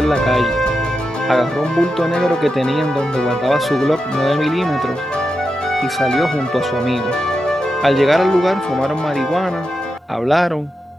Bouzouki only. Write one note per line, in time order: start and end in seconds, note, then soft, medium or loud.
0.00 0.15 A2 medium
0.00 0.15 D3 medium
0.00 0.16 A3 medium
0.00 0.17 F#4 medium
0.15 0.33 C3 medium
0.15 0.34 E3 medium
0.15 0.35 A3 loud
0.15 0.35 E4 loud
0.34 0.49 C3 medium
0.34 0.50 E3 medium
0.34 0.51 A3 medium
0.34 0.51 E4 medium
0.50 0.65 C3 medium
0.50 0.65 E3 medium
0.50 0.66 A3 medium
0.50 0.66 E4 medium
0.66 0.82 C3 medium
0.66 0.83 E3 medium
0.66 0.84 A3 medium
0.66 0.85 E4 medium
0.84 0.97 C3 medium
0.84 0.99 E3 medium
0.84 0.99 A3 medium
0.84 1.00 E4 medium
0.98 1.13 C3 medium
0.98 1.14 E3 medium
0.98 1.15 A3 medium
0.98 1.15 E4 medium
1.14 1.31 C3 medium
1.14 1.32 E3 medium
1.14 1.33 A3 medium
1.14 1.34 E4 medium
1.32 1.47 C3 medium
1.32 1.48 E3 medium
1.32 1.49 A3 medium
1.32 1.50 E4 medium
1.48 1.63 C3 medium
1.48 1.64 E3 medium
1.48 1.64 A3 medium
1.48 1.65 E4 medium
1.64 1.80 C3 medium
1.64 1.81 E3 medium
1.64 1.82 A3 medium
1.64 1.83 E4 medium
1.81 1.96 C3 medium
1.81 1.97 E3 medium
1.81 1.98 A3 medium
1.81 1.99 E4 medium
1.97 2.13 C3 medium
1.97 2.13 E3 medium
1.97 2.14 A3 medium
1.97 2.15 E4 medium
2.14 2.30 G2 medium
2.14 2.31 D3 medium
2.14 2.32 B3 medium
2.14 2.33 G4 medium
2.32 2.45 G2 medium
2.32 2.46 D3 medium
2.32 2.47 B3 medium
2.32 2.48 G4 medium
2.46 2.61 G2 soft
2.46 2.62 D3 medium
2.46 2.63 B3 medium
2.46 2.63 G4 medium
2.63 2.80 G2 medium
2.63 2.81 D3 medium
2.63 2.82 B3 medium
2.63 2.82 G4 medium
2.81 2.96 G2 medium
2.81 2.97 D3 medium
2.81 2.97 B3 medium
2.81 2.98 G4 medium
2.97 3.12 G2 medium
2.97 3.13 D3 medium
2.97 3.13 B3 medium
2.97 3.14 G4 medium
3.13 3.29 B2 medium
3.13 3.30 D3 medium
3.13 3.31 B3 medium
3.13 3.32 F#4 medium
3.30 3.45 B2 medium
3.30 3.47 D3 medium
3.30 3.47 B3 medium
3.30 3.48 F#4 medium
3.46 3.60 B2 medium
3.46 3.62 D3 medium
3.46 3.62 B3 medium
3.46 3.63 F#4 medium
3.62 3.79 B2 medium
3.62 3.80 D3 medium
3.62 3.81 B3 medium
3.62 3.82 F#4 medium
3.80 3.95 B2 medium
3.80 3.96 D3 medium
3.80 3.97 B3 medium
3.80 3.97 F#4 medium
3.96 4.11 B2 medium
3.96 4.11 D3 medium
3.96 4.13 B3 medium
3.96 4.12 F#4 medium
4.12 4.29 A2 medium
4.12 4.30 D3 medium
4.12 4.31 A3 medium
4.12 4.32 F#4 medium
4.30 4.45 A2 medium
4.30 4.46 D3 medium
4.30 4.47 A3 medium
4.30 4.48 F#4 medium
4.47 4.61 A2 medium
4.47 4.61 D3 medium
4.47 4.62 A3 medium
4.47 4.63 F#4 medium
4.62 4.79 A2 medium
4.62 4.80 D3 medium
4.62 4.81 A3 medium
4.62 4.81 F#4 medium
4.80 4.94 A2 medium
4.80 4.95 D3 medium
4.80 4.96 A3 medium
4.80 4.97 F#4 medium
4.95 5.12 A2 medium
4.95 5.12 D3 medium
4.95 5.13 A3 medium
4.95 5.13 F#4 medium
5.12 5.28 G2 medium
5.12 5.30 D3 medium
5.12 5.30 B3 medium
5.12 5.31 G4 medium
5.29 5.44 G2 medium
5.29 5.45 D3 medium
5.29 5.46 B3 medium
5.29 5.47 G4 medium
5.45 5.60 G2 medium
5.45 5.60 D3 soft
5.45 5.61 B3 soft
5.45 5.62 G4 medium
5.61 5.78 G2 medium
5.61 5.79 D3 medium
5.61 5.80 B3 medium
5.61 5.80 G4 medium
5.79 5.94 G2 medium
5.79 5.95 D3 medium
5.79 5.96 B3 medium
5.79 5.96 G4 medium
5.95 6.11 G2 medium
5.95 6.11 D3 medium
5.95 6.11 B3 medium
5.95 6.13 G4 medium
6.11 6.29 B2 medium
6.11 6.30 D3 medium
6.11 6.31 B3 medium
6.11 6.31 F#4 medium
6.30 6.44 B2 medium
6.30 6.45 D3 medium
6.30 6.46 B3 medium
6.30 6.47 F#4 medium
6.45 6.61 B2 medium
6.45 6.61 D3 soft
6.45 6.62 B3 medium
6.45 6.62 F#4 medium
6.62 6.79 B2 medium
6.62 6.80 D3 medium
6.62 6.81 B3 medium
6.62 6.81 F#4 medium
6.80 6.94 B2 medium
6.80 6.95 D3 medium
6.80 6.96 B3 medium
6.80 6.97 F#4 medium
6.95 7.11 B2 medium
6.95 7.11 D3 medium
6.95 7.13 B3 medium
6.95 7.12 F#4 medium
7.11 7.29 A2 medium
7.11 7.30 D3 medium
7.11 7.31 A3 loud
7.11 7.31 F#4 medium
7.30 7.44 A2 medium
7.30 7.45 D3 medium
7.30 7.46 A3 medium
7.30 7.48 F#4 medium
7.46 7.61 A2 medium
7.46 7.62 D3 medium
7.46 7.62 A3 medium
7.46 7.63 F#4 medium
7.62 7.80 A2 medium
7.62 7.81 D3 medium
7.62 7.81 A3 medium
7.62 7.82 F#4 medium
7.81 7.95 A2 medium
7.81 7.96 D3 medium
7.81 7.97 A3 medium
7.81 7.98 F#4 medium
7.96 8.11 A2 medium
7.96 8.13 D3 medium
7.96 8.13 A3 medium
7.96 8.13 F#4 medium
8.12 8.29 A2 medium
8.12 8.31 E3 medium
8.12 8.32 C4 medium
8.12 8.32 E4 medium
8.30 8.45 A2 medium
8.30 8.47 E3 medium
8.30 8.47 C4 medium
8.30 8.48 E4 medium
8.46 8.62 A2 medium
8.46 8.62 E3 medium
8.46 8.63 C4 soft
8.46 8.63 E4 medium
8.63 8.80 A2 medium
8.63 8.81 E3 medium
8.63 8.82 C4 medium
8.63 8.82 E4 medium
8.81 8.96 A2 medium
8.81 8.97 E3 medium
8.81 8.98 C4 medium
8.81 8.99 E4 medium
8.97 9.13 A2 medium
8.97 9.13 E3 medium
8.97 9.14 C4 medium
8.97 9.14 E4 medium
9.14 9.30 A2 medium
9.14 9.31 E3 medium
9.14 9.32 C4 medium
9.14 9.33 E4 medium
9.31 9.46 A2 soft
9.31 9.47 E3 medium
9.31 9.49 C4 medium
9.31 9.49 E4 medium
9.47 9.62 A2 soft
9.47 9.63 E3 soft
9.47 9.63 C4 soft
9.47 9.64 E4 soft
9.63 9.81 A2 medium
9.63 9.82 E3 medium
9.63 9.82 C4 medium
9.63 9.83 E4 medium
9.82 9.97 A2 medium
9.82 9.98 E3 medium
9.82 9.98 C4 medium
9.82 9.98 E4 soft